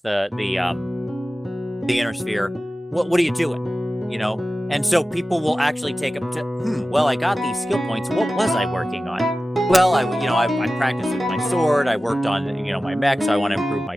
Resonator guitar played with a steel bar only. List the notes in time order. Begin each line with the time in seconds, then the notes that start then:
7.36 B3
7.73 C#4
8.11 D#4
8.20 C#4
8.29 B3
8.38 C#4
8.47 F#4
9.19 E4
9.56 G#4
9.74 F#4
9.94 G#4
10.02 F#4
10.12 E4
10.21 F#4
10.29 E4
10.48 D#4
10.67 C#4
11.03 D#4
11.11 C#4
11.20 B3
11.29 C#4
11.39 B3
11.45 A#3
11.51 B3
13.21 D#4
13.57 F4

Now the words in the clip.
the the um the inner sphere. What what are you doing? You know, and so people will actually take up to, hmm, well, I got these skill points. What was I working on? well, I you know I, I practiced with my sword. I worked on you know my mech, so I want to improve my